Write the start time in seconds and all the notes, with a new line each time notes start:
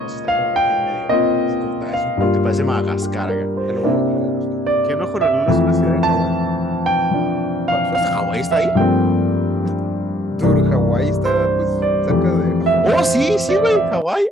Already playing: C#3 G#3 A#3 F4 C#5 D#5
0.28 F5
0.56 G5
1.09 A#3 C4 F4 D#5
1.93 F5
2.17 G2 G3 A#3 F5
2.22 F4
3.02 G4
3.29 A#4
3.57 C5
3.83 C3 A#3 D4 E4
4.66 D5
5.21 E5
5.48 F2 E3 F3 A3
6.03 A5
6.86 G5
7.11 F3 D4
7.68 F5
7.95 F5
8.51 E5
8.75 G2 F3 A3 G5
8.79 A#3 C4
10.42 C2 G2 E3 A3 A#3 D4
11.25 C5
11.82 D5
12.09 F2 E3 A3 G4
12.66 E5
12.93 C5
13.49 D5
13.75 E5